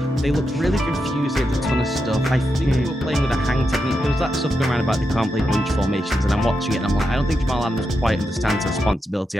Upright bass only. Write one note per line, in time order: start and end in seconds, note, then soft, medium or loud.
0.00 0.39 C2 medium
0.64 0.81 G1 medium
0.94 1.02 G1 medium
1.36 1.56 A1 medium
1.66 1.77 C2 medium
2.13 2.77 C2 medium
3.15 3.25 C2 medium
3.31 3.75 G1 medium
3.74 3.94 E2 medium
4.04 4.14 F1 medium
4.50 5.15 F1 medium
5.39 5.56 C2 medium
5.69 5.77 C2 medium
6.12 6.32 C2 medium
6.41 6.52 F1 medium
6.88 7.52 F1 medium
7.90 8.00 F1 medium
8.06 8.50 F2 medium
8.49 8.69 A1 medium
8.79 8.89 C2 medium